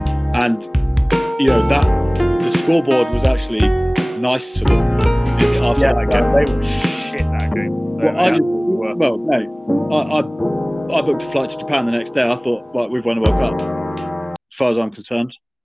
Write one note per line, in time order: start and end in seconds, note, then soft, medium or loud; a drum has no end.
0.00 1.42 D#3 medium
0.00 1.43 F3 medium
0.00 1.44 G#3 medium
0.00 1.45 C4 medium
0.00 1.16 D#4 medium
0.05 0.35 C#2 medium
0.05 closed hi-hat medium
0.41 closed hi-hat medium
0.75 1.05 C2 medium
0.75 kick medium
0.75 closed hi-hat medium
0.98 kick medium
1.11 1.47 A#4 loud
1.11 finger snap medium
1.11 snare loud
1.11 closed hi-hat medium
1.47 1.77 C2 medium
1.47 1.78 D#3 soft
1.47 1.83 F3 soft
1.47 1.84 C4 soft
1.47 2.21 A4 loud
1.47 open hi-hat soft
1.80 2.31 F1 loud
1.80 4.63 D#3 medium
1.80 4.64 F#3 medium
1.80 kick loud
1.80 closed hi-hat medium
1.85 4.66 A3 medium
1.85 4.67 C4 medium
2.16 closed hi-hat medium
2.20 2.90 F4 medium
2.40 snare soft
2.53 finger snap medium
2.53 snare loud
2.53 closed hi-hat medium
2.91 3.62 D#4 medium
2.91 closed hi-hat medium
3.12 3.24 F#1 medium
3.25 kick medium
3.25 closed hi-hat medium
3.60 3.91 F1 medium
3.60 4.65 F#4 medium
3.60 kick medium
3.60 closed hi-hat medium
3.96 finger snap medium
3.96 snare loud
3.96 closed hi-hat medium
4.32 open hi-hat soft
4.55 4.67 F1 medium
4.65 5.71 A#1 loud
4.65 6.07 C#3 medium
4.65 6.08 F3 medium
4.65 kick loud
4.65 closed hi-hat medium
4.70 6.08 G#3 medium
4.70 4.79 A#3 medium
4.70 4.78 F4 medium
4.79 6.14 C4 medium
4.99 5.04 A4 medium
4.99 closed hi-hat medium
5.04 5.41 A#4 medium
5.04 kick medium
5.26 snare soft
5.39 6.80 G#4 medium
5.39 finger snap medium
5.39 snare loud
5.39 closed hi-hat medium
5.64 closed hi-hat soft
5.76 6.06 A#1 medium
5.76 closed hi-hat medium
6.08 7.50 D#3 medium
6.08 7.51 G#3 medium
6.12 6.42 G#1 medium
6.12 7.52 A#3 medium
6.12 6.21 B3 medium
6.12 closed hi-hat medium
6.21 7.56 C4 medium
6.47 6.77 G1 medium
6.47 closed hi-hat medium
6.82 finger snap medium
6.82 snare loud
6.82 closed hi-hat medium
7.18 7.49 D#2 medium
7.18 closed hi-hat medium
7.40 closed hi-hat medium
7.51 9.63 G#2 medium
7.51 9.64 D#3 medium
7.51 9.65 F3 medium
7.57 9.66 A#3 medium
7.57 9.67 C4 medium
8.26 9.69 F4 medium
9.67 10.39 G#2 soft
9.67 10.39 D#3 soft
9.67 10.40 F3 soft
9.67 10.41 A#3 soft
9.67 10.41 C4 soft
9.67 10.68 D#4 medium
10.39 13.21 C#2 medium
10.39 13.22 D#3 medium
10.39 13.23 F3 medium
10.44 13.24 G#3 medium
10.44 13.25 C4 medium
10.68 11.12 C#4 medium
11.13 12.87 D#4 medium
13.24 14.36 F2 medium
13.24 14.36 D#3 medium
13.24 kick loud
13.24 closed hi-hat medium
13.28 14.36 F#3 medium
13.28 14.36 A3 medium
13.28 14.36 C4 medium
13.59 closed hi-hat medium
13.97 closed hi-hat medium